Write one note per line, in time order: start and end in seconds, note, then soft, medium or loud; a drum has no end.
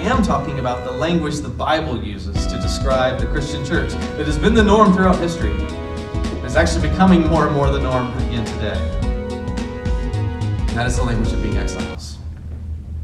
0.00 0.10 D#4 medium
0.00 0.11 A#4 medium
0.00 0.17 A#4 loud
0.00 0.11 F#5 medium
0.04 closed hi-hat medium
0.14 1.81 B4 loud
0.14 kick loud
0.14 snare medium
2.35 2.50 F#1 loud
2.35 4.54 F#3 medium
2.35 2.51 B3 medium
2.35 4.54 C#4 medium
2.35 2.51 E4 medium
2.35 4.55 E4 medium
2.35 2.52 F#4 loud
2.35 4.56 B4 medium
2.35 4.55 B4 medium
2.35 6.76 C#5 medium
2.35 2.94 E5 loud
2.35 4.56 F#5 medium
2.35 8.98 C#6 medium
2.35 kick loud
2.35 closed hi-hat medium
2.63 2.79 B3 medium
2.63 2.79 E4 medium
2.63 2.79 F#4 medium
2.63 kick loud
2.63 closed hi-hat medium
2.81 2.89 G#1 loud
2.81 kick medium
2.81 closed hi-hat medium
2.91 3.07 B3 medium
2.91 3.07 E4 medium
2.91 3.07 F#4 medium
2.91 3.22 C#5 loud
2.91 snare loud
2.91 clap medium
2.91 closed hi-hat medium
3.19 3.42 F#1 medium
3.19 3.48 B4 loud
3.19 kick loud
3.19 closed hi-hat medium
3.36 3.45 B3 medium
3.36 3.46 E4 medium
3.36 3.46 F#4 medium
3.36 closed hi-hat medium
3.47 3.62 B3 medium
3.47 3.62 E4 medium
3.47 3.63 F#4 medium
3.47 3.74 B4 loud
3.47 closed hi-hat medium
3.74 4.06 A#4 medium
3.74 kick medium
3.74 snare medium
3.74 closed hi-hat medium
3.92 4.01 B3 medium
3.92 4.01 E4 medium
3.92 4.01 F#4 medium
3.92 closed hi-hat medium
4.02 4.34 B4 medium
4.02 snare loud
4.02 clap medium
4.02 closed hi-hat medium
4.30 4.44 G#1 medium
4.30 4.62 A#4 medium
4.30 open hi-hat medium
4.48 4.56 B1 medium
4.48 closed hi-hat soft
4.57 4.72 C#2 loud
4.57 6.76 E3 medium
4.57 4.73 B3 loud
4.57 6.76 C#4 medium
4.57 4.74 D#4 medium
4.57 6.77 D#4 medium
4.57 4.74 E4 loud
4.57 5.07 G#4 medium
4.57 6.78 B4 medium
4.57 6.77 B4 medium
4.57 8.98 D#5 medium
4.57 kick loud
4.57 closed hi-hat medium
4.57 tambourine medium
4.85 5.01 B3 medium
4.85 5.01 D#4 medium
4.85 5.01 E4 medium
4.85 closed hi-hat medium
4.85 tambourine medium
5.03 5.12 E2 loud
5.03 5.42 B4 loud
5.03 kick medium
5.03 closed hi-hat medium
5.13 5.29 B3 medium
5.13 5.29 D#4 medium
5.13 5.29 E4 medium
5.13 snare loud
5.13 clap medium
5.13 closed hi-hat medium
5.13 tambourine loud
5.41 5.64 C#2 medium
5.41 5.72 A#4 medium
5.41 kick loud
5.41 closed hi-hat medium
5.58 5.67 B3 medium
5.58 5.68 D#4 medium
5.58 5.68 E4 medium
5.58 closed hi-hat medium
5.68 5.84 B3 medium
5.68 5.85 D#4 medium
5.68 5.85 E4 medium
5.68 6.53 G#4 medium
5.68 closed hi-hat medium
5.68 tambourine medium
5.97 snare medium
5.97 closed hi-hat medium
5.97 tambourine medium
6.14 6.23 B3 medium
6.14 6.23 D#4 medium
6.14 6.23 E4 medium
6.14 kick medium
6.14 closed hi-hat medium
6.25 snare loud
6.25 clap medium
6.25 closed hi-hat medium
6.25 tambourine medium
6.42 6.51 B3 medium
6.42 6.51 D#4 medium
6.42 6.51 E4 medium
6.52 6.67 E2 medium
6.52 kick medium
6.52 open hi-hat medium
6.52 tambourine medium
6.70 6.78 C#2 loud
6.70 6.79 B3 medium
6.70 6.79 D#4 medium
6.70 6.79 E4 medium
6.70 closed hi-hat soft
6.79 6.94 D#2 loud
6.79 8.98 F#3 medium
6.79 6.95 C#4 loud
6.79 8.98 C#4 medium
6.79 6.96 D#4 medium
6.79 8.99 D#4 medium
6.79 6.96 F#4 loud
6.79 9.00 A#4 medium
6.79 8.99 A#4 medium
6.79 7.38 D#5 loud
6.79 11.21 F#5 medium
6.79 kick loud
6.79 closed hi-hat medium
6.79 tambourine medium
7.07 7.23 C#4 medium
7.07 7.24 D#4 medium
7.07 7.24 F#4 medium
7.07 kick loud
7.07 closed hi-hat medium
7.07 tambourine medium
7.25 7.34 D#2 loud
7.25 kick loud
7.25 closed hi-hat medium
7.35 7.51 C#4 medium
7.35 7.51 D#4 medium
7.35 7.51 F#4 medium
7.35 7.66 B4 loud
7.35 snare loud
7.35 clap medium
7.35 closed hi-hat medium
7.35 tambourine medium
7.63 7.86 C#2 loud
7.63 7.91 A#4 medium
7.63 kick loud
7.63 closed hi-hat medium
7.81 7.90 C#4 medium
7.81 7.90 D#4 medium
7.81 7.90 F#4 medium
7.81 closed hi-hat medium
7.91 8.07 C#4 medium
7.91 8.07 D#4 medium
7.91 8.07 F#4 medium
7.91 8.13 A#4 loud
7.91 closed hi-hat medium
7.91 tambourine medium
8.15 8.21 G4 medium
8.19 8.75 G#4 loud
8.19 kick medium
8.19 snare medium
8.19 closed hi-hat medium
8.19 tambourine medium
8.36 8.45 C#4 medium
8.36 8.46 D#4 medium
8.36 8.46 F#4 medium
8.36 closed hi-hat medium
8.47 snare loud
8.47 clap loud
8.47 closed hi-hat medium
8.47 tambourine medium
8.74 8.89 D#2 medium
8.74 9.01 C#5 loud
8.74 open hi-hat medium
8.74 tambourine medium
8.92 9.00 F#1 medium
8.92 closed hi-hat medium
9.02 9.17 G#1 loud
9.02 11.20 G#3 medium
9.02 9.18 B3 loud
9.02 11.21 B3 medium
9.02 9.18 F#4 medium
9.02 11.21 F#4 medium
9.02 11.23 G#4 medium
9.02 9.18 A#4 loud
9.02 11.23 B4 medium
9.02 10.65 B4 medium
9.02 11.22 B4 medium
9.02 11.23 A#5 medium
9.02 kick loud
9.02 closed hi-hat medium
9.02 tambourine medium
9.30 9.46 B3 medium
9.30 9.46 F#4 medium
9.30 9.46 A#4 medium
9.30 closed hi-hat medium
9.30 tambourine medium
9.48 9.56 B1 loud
9.48 kick medium
9.48 closed hi-hat medium
9.57 9.73 B3 medium
9.57 9.73 F#4 medium
9.57 9.74 A#4 medium
9.57 snare loud
9.57 clap medium
9.57 closed hi-hat medium
9.57 tambourine medium
9.85 10.08 G#1 loud
9.85 kick loud
9.85 snare medium
9.85 open hi-hat medium
10.03 10.12 B3 medium
10.03 10.12 F#4 medium
10.03 10.12 A#4 medium
10.03 closed hi-hat medium
10.13 10.28 G#2 loud
10.13 10.29 B3 medium
10.13 10.29 F#4 medium
10.13 10.29 A#4 medium
10.13 closed hi-hat medium
10.13 tambourine medium
10.41 10.55 G#2 loud
10.41 snare medium
10.41 closed hi-hat medium
10.41 tambourine medium
10.59 10.67 G#1 medium
10.59 10.68 B3 medium
10.59 10.68 F#4 medium
10.59 10.68 A#4 medium
10.59 kick loud
10.59 closed hi-hat medium
10.69 snare loud
10.69 clap loud
10.69 closed hi-hat medium
10.69 tambourine medium
10.86 10.95 E1 medium
10.86 10.96 B3 medium
10.86 10.96 F#4 medium
10.86 10.96 A#4 medium
10.86 kick loud
10.97 11.11 F#1 medium
10.97 11.27 B4 loud
10.97 kick medium
10.97 open hi-hat medium
10.97 tambourine medium
11.14 11.23 E1 loud
11.14 11.23 B3 medium
11.14 11.23 F#4 medium
11.14 11.24 A#4 medium
11.14 closed hi-hat soft
11.24 11.47 F#1 loud
11.24 11.95 E3 medium
11.24 11.95 F#3 medium
11.24 11.95 B3 medium
11.24 11.95 C#4 medium
11.24 11.95 E4 medium
11.24 11.95 F#4 loud
11.24 11.95 F#4 medium
11.24 11.95 A#4 loud
11.24 11.95 C#5 medium
11.24 kick loud
11.24 closed hi-hat medium
11.24 crash loud
11.24 tambourine medium
11.52 11.66 F#1 loud
11.52 kick loud
11.52 closed hi-hat medium
11.70 closed hi-hat medium
11.80 snare loud
11.80 clap medium
11.80 closed hi-hat medium
11.80 tambourine medium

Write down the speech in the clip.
am talking about the language the Bible uses to describe the Christian church that has been the norm throughout history and is actually becoming more and more the norm again today. And that is the language of being exiles,